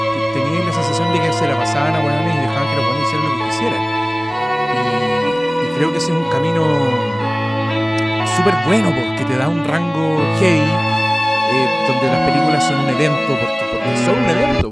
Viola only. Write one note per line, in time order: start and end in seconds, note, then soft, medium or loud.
0.00 0.75 C#5 medium
0.74 1.63 B4 medium
1.61 2.49 A4 medium
2.49 3.42 C#5 medium
3.40 4.32 A4 medium
4.31 6.22 B4 medium
6.23 7.23 B4 medium
7.21 9.69 A4 medium
10.17 10.44 E3 medium
10.42 10.67 A3 medium
10.65 10.90 C#4 medium
10.89 11.12 E4 medium
11.11 11.36 C#4 medium
11.34 11.59 A3 medium
11.57 11.81 E3 medium
11.80 12.03 A3 medium
12.03 12.28 C#4 medium
12.26 12.50 E4 medium
12.49 12.73 C#4 medium
12.71 12.96 A3 medium
12.94 13.18 E3 medium
13.17 13.39 A3 medium
13.38 13.62 C#4 medium
13.61 13.81 E4 medium
13.82 14.06 G#3 medium
14.04 14.28 B3 medium
14.27 14.51 D4 medium
14.49 14.61 E4 medium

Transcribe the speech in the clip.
te- teníais la sensación de que se la pasaban a weones y dejaban que los weones hicieran lo que quisieran. Y, creo que ese es un camino mm, súper bueno, pues, que te da un rango heavy. eh, donde las películas son un evento, porque, porque son un evento,